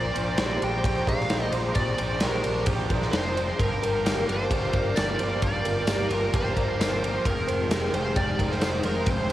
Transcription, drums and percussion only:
0.16 ride medium
0.38 snare loud
0.38 ride medium
0.62 ride medium
0.84 kick loud
0.84 ride loud
1.07 kick medium
1.07 ride medium
1.20 snare soft
1.30 snare loud
1.30 ride medium
1.52 ride medium
1.75 kick loud
1.75 ride medium
1.98 ride medium
2.20 snare loud
2.20 ride loud
2.44 ride medium
2.66 kick loud
2.66 ride loud
2.90 kick medium
2.90 ride medium
3.02 snare soft
3.13 snare loud
3.13 ride medium
3.37 ride medium
3.60 kick loud
3.60 ride medium
3.83 ride medium
4.06 snare loud
4.06 ride loud
4.06 tambourine medium
4.29 ride medium
4.51 kick loud
4.51 ride medium
4.73 kick medium
4.73 ride medium
4.96 snare loud
4.96 ride medium
4.96 tambourine medium
5.19 ride medium
5.42 kick medium
5.42 ride medium
5.65 ride medium
5.87 snare loud
5.87 ride loud
5.87 tambourine loud
6.11 ride medium
6.34 kick loud
6.34 ride loud
6.57 kick medium
6.57 ride medium
6.81 snare loud
6.81 ride loud
6.81 tambourine loud
7.04 ride medium
7.25 kick loud
7.25 ride medium
7.49 ride medium
7.71 snare loud
7.71 ride loud
7.71 tambourine loud
7.94 ride medium
8.16 kick loud
8.16 ride medium
8.39 kick medium
8.39 ride medium
8.51 snare soft
8.61 snare loud
8.61 ride medium
8.61 tambourine medium
8.83 ride medium
9.06 kick loud
9.06 ride medium

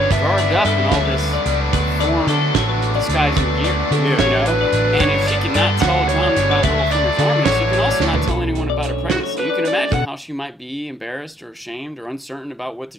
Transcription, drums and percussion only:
0.11 kick loud
0.11 closed hi-hat medium
0.38 closed hi-hat medium
0.65 closed hi-hat medium
0.92 kick medium
0.92 snare loud
0.92 closed hi-hat medium
1.18 closed hi-hat medium
1.46 closed hi-hat medium
1.73 kick loud
1.73 closed hi-hat medium
2.01 closed hi-hat medium
2.28 closed hi-hat medium
2.55 kick medium
2.55 snare loud
2.55 closed hi-hat loud
2.82 closed hi-hat medium
3.09 closed hi-hat medium
3.37 kick loud
3.37 closed hi-hat loud
3.64 closed hi-hat medium
3.92 closed hi-hat medium
4.19 kick medium
4.19 snare loud
4.19 closed hi-hat medium
4.46 closed hi-hat medium
4.73 closed hi-hat medium
5.00 kick loud
5.00 closed hi-hat medium
5.28 closed hi-hat medium
5.54 closed hi-hat medium
5.82 kick medium
5.82 snare loud
5.82 closed hi-hat loud
6.09 closed hi-hat medium
6.37 closed hi-hat medium
6.63 kick loud
6.63 closed hi-hat loud
6.91 closed hi-hat medium
7.19 closed hi-hat medium
7.46 kick medium
7.46 snare loud
7.46 closed hi-hat medium
7.73 closed hi-hat medium
8.00 snare medium
8.14 floor tom medium
8.28 kick loud
8.28 closed hi-hat medium
8.55 closed hi-hat medium
8.83 closed hi-hat medium
9.10 snare loud
9.10 closed hi-hat medium
9.37 closed hi-hat medium
9.65 closed hi-hat medium
9.92 kick loud
9.92 closed hi-hat medium

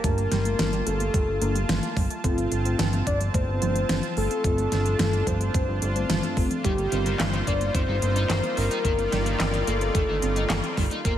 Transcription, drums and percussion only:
0.04 kick loud
0.04 closed hi-hat medium
0.18 closed hi-hat soft
0.32 snare medium
0.32 closed hi-hat medium
0.45 closed hi-hat medium
0.59 snare loud
0.59 closed hi-hat medium
0.73 closed hi-hat soft
0.87 closed hi-hat medium
1.00 closed hi-hat medium
1.14 kick loud
1.14 closed hi-hat medium
1.42 closed hi-hat medium
1.55 closed hi-hat medium
1.69 snare loud
1.69 closed hi-hat medium
1.83 closed hi-hat soft
1.97 kick loud
1.97 open hi-hat medium
2.10 closed hi-hat medium
2.24 kick loud
2.24 closed hi-hat medium
2.38 closed hi-hat soft
2.52 closed hi-hat medium
2.65 closed hi-hat medium
2.79 snare loud
2.79 closed hi-hat medium
2.93 closed hi-hat soft
3.07 kick medium
3.07 closed hi-hat medium
3.21 closed hi-hat medium
3.34 kick loud
3.34 closed hi-hat medium
3.62 closed hi-hat medium
3.76 closed hi-hat medium
3.89 snare loud
3.89 closed hi-hat medium
4.03 closed hi-hat soft
4.17 open hi-hat medium
4.31 closed hi-hat medium
4.44 kick loud
4.44 closed hi-hat medium
4.58 closed hi-hat soft
4.72 snare medium
4.72 closed hi-hat medium
4.86 closed hi-hat soft
4.99 snare loud
4.99 closed hi-hat medium
5.13 closed hi-hat soft
5.27 kick medium
5.27 closed hi-hat medium
5.41 closed hi-hat medium
5.54 kick loud
5.54 closed hi-hat medium
5.82 closed hi-hat medium
5.96 closed hi-hat medium
6.10 snare loud
6.10 closed hi-hat medium
6.23 closed hi-hat soft
6.37 kick loud
6.37 open hi-hat medium
6.51 closed hi-hat medium
6.64 kick loud
6.64 closed hi-hat medium
6.78 closed hi-hat soft
6.92 closed hi-hat medium
7.06 closed hi-hat soft
7.20 snare loud
7.20 clap medium
7.20 closed hi-hat medium
7.33 closed hi-hat soft
7.47 kick medium
7.47 closed hi-hat medium
7.61 closed hi-hat soft
7.75 kick loud
7.75 closed hi-hat medium
8.02 closed hi-hat medium
8.16 closed hi-hat medium
8.30 snare loud
8.30 clap medium
8.30 closed hi-hat medium
8.43 closed hi-hat soft
8.57 open hi-hat medium
8.71 closed hi-hat medium
8.85 kick loud
8.85 closed hi-hat medium
8.99 closed hi-hat soft
9.12 snare medium
9.12 closed hi-hat medium
9.26 closed hi-hat medium
9.40 snare loud
9.40 clap medium
9.40 closed hi-hat medium
9.54 closed hi-hat soft
9.67 closed hi-hat medium
9.81 closed hi-hat soft
9.95 kick loud
9.95 closed hi-hat medium
10.22 closed hi-hat medium
10.36 closed hi-hat medium
10.50 snare loud
10.50 clap loud
10.50 closed hi-hat medium
10.64 closed hi-hat soft
10.77 kick loud
10.77 open hi-hat medium
10.91 closed hi-hat medium
11.05 kick loud
11.05 closed hi-hat medium

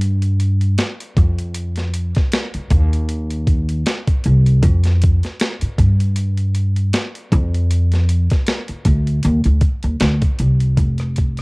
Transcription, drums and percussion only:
0.01 closed hi-hat medium
0.22 closed hi-hat soft
0.40 closed hi-hat medium
0.61 closed hi-hat soft
0.78 snare loud
0.78 closed hi-hat medium
1.00 closed hi-hat soft
1.17 kick loud
1.17 closed hi-hat medium
1.38 closed hi-hat soft
1.54 closed hi-hat medium
1.76 snare soft
1.76 closed hi-hat soft
1.94 closed hi-hat medium
2.15 kick loud
2.15 snare soft
2.15 closed hi-hat soft
2.32 snare loud
2.32 closed hi-hat medium
2.54 closed hi-hat medium
2.70 kick medium
2.70 closed hi-hat medium
2.93 closed hi-hat soft
3.09 closed hi-hat medium
3.30 closed hi-hat soft
3.47 kick medium
3.47 closed hi-hat medium
3.69 closed hi-hat soft
3.86 snare loud
3.86 closed hi-hat medium
4.07 kick medium
4.07 closed hi-hat medium
4.24 closed hi-hat medium
4.46 closed hi-hat soft
4.63 kick loud
4.63 closed hi-hat medium
4.84 snare soft
4.84 closed hi-hat soft
5.02 kick medium
5.02 closed hi-hat medium
5.23 snare soft
5.23 closed hi-hat soft
5.40 snare loud
5.40 closed hi-hat medium
5.61 closed hi-hat medium
5.78 kick medium
5.78 closed hi-hat medium
6.00 closed hi-hat soft
6.16 closed hi-hat medium
6.37 closed hi-hat soft
6.55 closed hi-hat medium
6.76 closed hi-hat soft
6.93 snare loud
6.93 closed hi-hat medium
7.15 closed hi-hat soft
7.32 kick medium
7.32 closed hi-hat medium
7.55 closed hi-hat soft
7.71 closed hi-hat medium
7.92 snare soft
7.92 closed hi-hat soft
8.09 closed hi-hat medium
8.30 kick medium
8.30 snare soft
8.30 closed hi-hat soft
8.47 snare loud
8.47 closed hi-hat medium
8.68 closed hi-hat soft
8.85 kick medium
8.85 closed hi-hat medium
9.07 closed hi-hat soft
9.23 closed hi-hat medium
9.44 closed hi-hat soft
9.61 kick medium
9.61 closed hi-hat medium
9.83 closed hi-hat soft
10.00 snare loud
10.00 closed hi-hat medium
10.22 kick medium
10.22 closed hi-hat medium
10.39 closed hi-hat medium
10.60 closed hi-hat medium
10.77 kick medium
10.77 closed hi-hat medium
10.98 cross-stick soft
10.98 closed hi-hat soft
11.16 kick medium
11.16 closed hi-hat medium
11.37 cross-stick soft
11.37 closed hi-hat soft

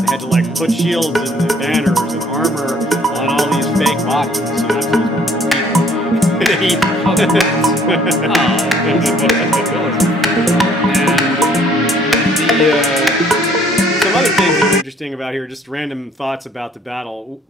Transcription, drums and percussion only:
0.07 cabasa medium
0.07 low woodblock medium
0.21 cabasa soft
0.32 cabasa soft
0.44 cabasa soft
0.56 cabasa loud
0.69 cabasa soft
0.79 cabasa medium
0.92 cabasa soft
1.02 cabasa loud
1.15 cross-stick medium
1.15 cabasa soft
1.26 cabasa medium
1.40 cabasa soft
1.49 cross-stick medium
1.49 cabasa medium
1.62 cabasa soft
1.74 cabasa medium
1.86 low conga medium
1.86 cabasa soft
1.96 cabasa loud
1.96 low woodblock medium
2.09 cabasa soft
2.21 cabasa medium
2.33 cabasa soft
2.44 cabasa medium
2.57 cabasa soft
2.68 cabasa medium
2.81 cabasa soft
2.91 cross-stick medium
2.91 cabasa medium
3.04 cabasa soft
3.04 low woodblock medium
3.15 cabasa soft
3.28 cabasa soft
3.28 low woodblock soft
3.39 cross-stick medium
3.39 cabasa medium
3.52 cabasa soft
3.52 low woodblock soft
3.62 cabasa medium
3.75 low conga medium
3.75 cabasa soft
3.86 cabasa loud
3.86 low woodblock medium
3.99 cabasa soft
4.10 cabasa soft
4.23 cabasa soft
4.34 cabasa medium
4.46 cabasa soft
4.58 cabasa medium
4.70 cross-stick medium
4.70 cabasa soft
4.82 cabasa medium
4.93 cross-stick medium
4.93 cabasa soft
5.28 open hi-hat medium
5.41 open hi-hat soft
5.51 finger snap medium
5.75 open hi-hat medium
5.75 low woodblock medium
5.88 open hi-hat soft
6.22 open hi-hat medium
6.22 low conga medium
6.46 finger snap medium
6.70 open hi-hat medium
6.82 finger snap medium
6.82 low conga medium
6.82 low woodblock medium
7.06 low conga medium
7.06 low woodblock medium
7.17 open hi-hat medium
7.17 low conga medium
7.29 open hi-hat soft
7.29 low woodblock soft
7.40 finger snap medium
7.64 open hi-hat medium
7.64 low woodblock medium
7.77 open hi-hat soft
8.11 open hi-hat medium
8.35 finger snap medium
8.48 low conga medium
8.59 open hi-hat medium
8.71 finger snap medium
9.06 open hi-hat medium
9.19 open hi-hat soft
9.29 finger snap medium
9.53 open hi-hat medium
9.53 low woodblock medium
9.66 open hi-hat soft
10.00 open hi-hat loud
10.00 low conga medium
10.24 finger snap medium
10.47 open hi-hat medium
10.60 finger snap medium
10.60 low conga medium
10.60 low woodblock medium
10.84 low conga medium
10.84 low woodblock medium
10.95 open hi-hat medium
10.95 low conga medium
11.07 open hi-hat soft
11.07 low woodblock soft
11.18 finger snap medium
11.42 open hi-hat medium
11.42 low woodblock medium
11.55 open hi-hat soft
11.89 open hi-hat medium
12.13 finger snap medium
12.26 low conga medium
12.36 open hi-hat loud
12.49 finger snap medium
12.73 cross-stick soft
12.84 open hi-hat medium
12.96 open hi-hat soft
13.07 finger snap medium
13.31 cross-stick medium
13.31 open hi-hat medium
13.31 low woodblock medium
13.44 open hi-hat soft
13.78 open hi-hat medium
13.78 low conga medium
14.02 finger snap medium
14.02 cross-stick soft
14.25 open hi-hat medium
14.38 finger snap medium
14.38 low conga medium
14.38 low woodblock medium
14.62 cross-stick medium
14.62 low conga medium
14.62 low woodblock medium
14.73 open hi-hat medium
14.73 low conga medium

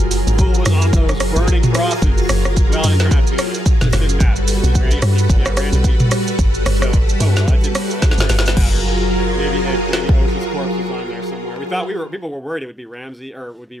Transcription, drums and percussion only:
0.00 shaker medium
0.11 open hi-hat medium
0.11 shaker medium
0.27 shaker medium
0.39 kick loud
0.39 shaker medium
0.54 shaker medium
0.66 cross-stick medium
0.66 open hi-hat medium
0.66 shaker medium
0.82 shaker medium
0.93 kick loud
0.93 shaker medium
1.09 cross-stick loud
1.09 shaker medium
1.20 cross-stick loud
1.20 open hi-hat medium
1.20 shaker loud
1.36 shaker medium
1.48 kick medium
1.48 shaker medium
1.63 mid tom loud
1.63 shaker medium
1.75 cross-stick medium
1.75 open hi-hat medium
1.75 shaker medium
1.91 shaker medium
2.02 kick loud
2.02 shaker medium
2.18 shaker medium
2.29 cross-stick loud
2.29 open hi-hat medium
2.29 shaker medium
2.45 cross-stick medium
2.45 shaker medium
2.57 kick medium
2.57 shaker medium
2.72 shaker medium
2.84 open hi-hat medium
2.84 shaker loud
3.00 snare medium
3.00 shaker medium
3.11 kick loud
3.11 shaker medium
3.27 shaker medium
3.39 cross-stick loud
3.39 open hi-hat medium
3.39 shaker loud
3.54 shaker medium
3.66 kick medium
3.66 shaker medium
3.81 snare medium
3.81 mid tom loud
3.81 shaker medium
3.93 cross-stick medium
3.93 snare medium
3.93 open hi-hat medium
3.93 shaker medium
4.09 shaker medium
4.20 kick loud
4.20 shaker medium
4.36 shaker medium
4.48 open hi-hat medium
4.48 shaker medium
4.64 shaker medium
4.75 kick loud
4.75 shaker medium
4.91 shaker medium
5.02 cross-stick loud
5.02 open hi-hat medium
5.02 shaker medium
5.18 shaker medium
5.29 kick loud
5.29 shaker medium
5.45 cross-stick loud
5.45 shaker medium
5.57 cross-stick loud
5.57 open hi-hat medium
5.57 shaker loud
5.73 shaker medium
5.84 kick medium
5.84 shaker medium
6.00 mid tom loud
6.00 shaker medium
6.11 cross-stick medium
6.11 open hi-hat medium
6.11 shaker medium
6.27 shaker medium
6.39 kick loud
6.39 shaker medium
6.54 shaker medium
6.66 cross-stick loud
6.66 open hi-hat medium
6.66 shaker medium
6.82 cross-stick medium
6.82 shaker medium
6.93 kick medium
6.93 shaker medium
7.09 shaker medium
7.21 open hi-hat medium
7.21 shaker loud
7.37 snare medium
7.37 shaker medium
7.48 kick loud
7.48 shaker medium
7.64 shaker medium
7.75 cross-stick loud
7.75 open hi-hat medium
7.75 shaker loud
7.91 shaker medium
8.02 kick loud
8.02 snare medium
8.02 shaker medium
8.11 snare medium
8.18 snare medium
8.18 shaker medium
8.29 snare medium
8.29 open hi-hat medium
8.29 shaker medium
8.39 snare loud
8.46 snare loud
8.46 shaker medium
8.57 kick loud
8.57 crash medium
9.93 snare medium
10.09 kick medium

